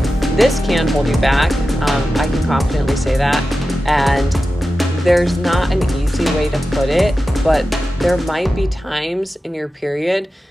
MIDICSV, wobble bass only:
0, 0, Header, 1, 2, 480
1, 0, Start_track
1, 0, Tempo, 365854
1, 1492, Time_signature, 4, 2, 24, 8
1, 12128, End_track
2, 0, Start_track
2, 0, Title_t, "Wobble bass"
2, 0, Program_c, 0, 39
2, 0, Note_on_c, 0, 27, 101
2, 276, Note_off_c, 0, 27, 0
2, 292, Note_on_c, 0, 27, 99
2, 1715, Note_off_c, 0, 27, 0
2, 1727, Note_on_c, 0, 27, 102
2, 3152, Note_off_c, 0, 27, 0
2, 3166, Note_on_c, 0, 39, 97
2, 3392, Note_off_c, 0, 39, 0
2, 3412, Note_on_c, 0, 29, 98
2, 4115, Note_off_c, 0, 29, 0
2, 4126, Note_on_c, 0, 29, 98
2, 5552, Note_off_c, 0, 29, 0
2, 5569, Note_on_c, 0, 41, 102
2, 6993, Note_off_c, 0, 41, 0
2, 7254, Note_on_c, 0, 29, 102
2, 7956, Note_off_c, 0, 29, 0
2, 7972, Note_on_c, 0, 29, 99
2, 9395, Note_off_c, 0, 29, 0
2, 9649, Note_on_c, 0, 29, 98
2, 10593, Note_off_c, 0, 29, 0
2, 11090, Note_on_c, 0, 29, 98
2, 11314, Note_off_c, 0, 29, 0
2, 12128, End_track
0, 0, End_of_file